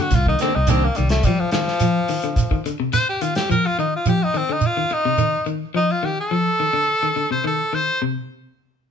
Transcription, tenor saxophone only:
0.01 F#4
0.15 F4
0.29 D#4
0.41 C4
0.55 D#4
0.70 C4
0.84 A#3
0.97 G3
1.10 A3
1.25 G3
1.40 F3
1.52 F3
2.93 C5
3.09 G4
3.22 F4
3.36 G4
3.51 A#4
3.66 F4
3.79 D#4
3.96 F4
4.09 G4
4.23 D#4
4.38 C4
4.53 D#4
4.66 F4
4.93 D#4
5.76 D#4
5.92 F4
6.05 G4
6.21 A4
7.32 C5
7.47 A4
7.75 C5

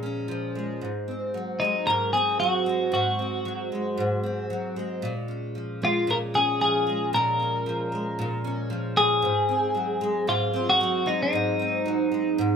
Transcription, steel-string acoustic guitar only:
Already playing: A#2 F3 G#3
0.03 C#4
0.28 F3
0.55 G#3
0.81 G#2
1.08 C4
1.34 F#3
1.61 G#3
1.87 G#2
2.14 C4
2.40 F#3
2.66 G#3
2.92 G#2
3.19 C4
3.45 F#3
3.72 G#3
3.98 G#2
4.23 C4
4.50 F#3
4.76 G#3
5.02 A#2
5.28 C#4
5.55 F3
5.82 G#3
6.07 A#2
6.34 C#4
6.61 F3
6.87 G#3
7.13 A#2
7.40 C#4
7.66 F3
7.92 G#3
8.19 A#2
8.44 C#4
8.70 F3
8.97 G#3
9.22 G#2
9.49 C4
9.75 F#3
10.01 G#3
10.27 G#2
10.53 C4
10.81 F#3
11.06 G#3
11.33 G#2
11.59 C4
11.86 F#3
12.12 G#3
12.38 G#2

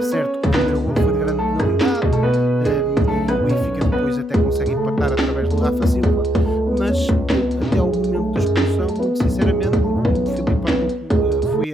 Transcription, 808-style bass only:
0.43 C#3
0.54 C#2
0.86 C#3
0.96 B1
1.60 F#2
2.02 B2
2.65 A1
2.97 B1
3.39 B2
3.60 B1
3.82 B1
4.34 C#2
4.66 C#3
4.98 C#2
5.40 E2
5.61 C#2
5.82 C#2
6.03 C#2
6.35 C#2
6.88 E2
6.98 C#2
7.09 C#2
7.30 C#2
7.62 C#3
7.72 B1
8.36 F#2
8.78 C#2
9.20 B1
9.41 B1
9.62 B2
9.73 B1
9.94 B2
10.05 B1
10.47 B1
10.68 B1
11.10 C#2
11.42 C#3

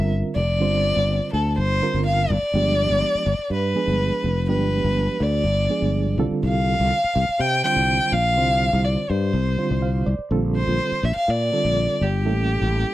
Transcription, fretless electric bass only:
0.00 G1
0.36 F1
0.60 G1
0.96 G1
1.33 D2
1.58 G1
1.94 G1
2.30 G1
2.42 muted fretless electric bass stroke
2.53 G1
2.90 G1
3.15 muted fretless electric bass stroke
3.26 G1
3.50 G2
3.87 G1
4.24 F1
4.48 G1
4.84 G1
5.20 D2
5.44 G1
5.82 G1
6.18 C2
6.31 muted fretless electric bass stroke
6.43 C2
6.80 C2
7.04 muted fretless electric bass stroke
7.15 C2
7.39 C3
7.76 C2
8.12 A#1
8.37 C2
8.73 C2
9.10 G2
9.33 C2
9.70 C2
10.06 C2
10.19 muted fretless electric bass stroke
10.31 A#1
10.67 A#1
10.92 muted fretless electric bass stroke
11.03 A#1
11.16 muted fretless electric bass stroke
11.28 A#2
11.64 A#1
12.01 G1
12.25 A1
12.61 A1

